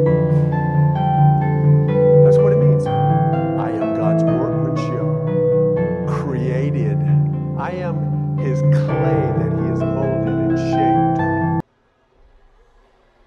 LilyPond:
<<
  \new Staff \with { instrumentName = "Harp" } { \time 6/8 \key f \lydian \tempo 4. = 42 << { <d'' f'' b''>8 a''8 g''8 a'8 b'8 d''8 | g''8 f''8 e''8 dis''8 des''8 b'8 | a'2~ a'8 c''8 | \key c \lydian d''4 e''8 fis''8 g''8 a''8 | } \\ { r2. | r2. | r2. | <g' a'>2. | } >> }
  \new Staff \with { instrumentName = "Harp" } { \clef bass \time 6/8 \key f \lydian <f, d'>16 d16 c'16 d16 g16 d16 c'16 d16 g16 d16 c'16 d16 | a,,16 e16 c'16 e16 a16 e16 b,,16 dis16 b16 dis16 fis16 dis16 | f,16 d16 c'16 d16 g16 d16 c'16 d16 g16 d16 c'16 d16 | \key c \lydian c,16 g,16 e16 a16 c'16 e'16 c'16 e'16 c'16 e16 g,16 e16 | }
>>